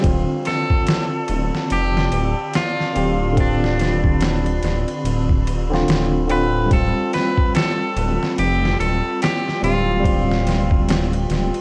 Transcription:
0.00 D3 C4 F4 D5 A5, kick, ride
0.04 D1 C4 F4
0.45 A4, snare, ride
0.70 kick
0.87 snare, ride
1.28 D1, ride
1.55 snare
1.70 F1 G4, ride
1.97 snare
2.12 D1, ride
2.54 F4, snare, ride
2.80 snare
2.93 D1 D3 C4 G4, ride
3.33 D3
3.37 C4 D4 B5, kick, ride
3.41 F4
3.64 snare
3.79 snare, ride
4.04 kick
4.21 snare, ride
4.46 ride
4.63 D1, snare, ride
4.88 ride
5.04 D1, ride
5.29 kick
5.47 ride
5.70 D3 C4, snare
5.74 F4
5.88 D1, snare, ride
6.27 D3 C4 B4, ride
6.32 F4
6.66 G3
6.70 D1 C4 A4 G5, kick, ride
6.75 F4
7.13 B4, snare, ride
7.37 kick
7.55 A4, snare, ride
7.96 D1, ride
8.23 snare
8.38 F1 G4, ride
8.65 snare
8.80 D1 A4, ride
9.22 G4, snare, ride
9.48 snare
9.61 D1 G3 C4 F4, ride
9.65 G4
10.00 G3 C4
10.04 F4, kick, ride
10.31 snare
10.47 snare, ride
10.71 kick
10.89 snare, ride
11.13 ride
11.29 D1, snare, ride
11.54 ride

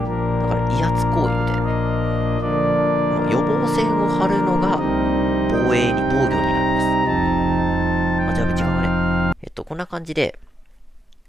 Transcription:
0.07 A#1 A#2 F3 A#3 D4 A#4
1.25 F5
1.65 D#5
2.41 D3 F3 A#3 D4 D5
3.19 A#4
4.78 C2 C3 G3 C4 D#4 D#5
5.53 G5
6.29 A#5
7.06 F1 F2 F3 C4 D#4 A5
8.19 G5
8.59 F5

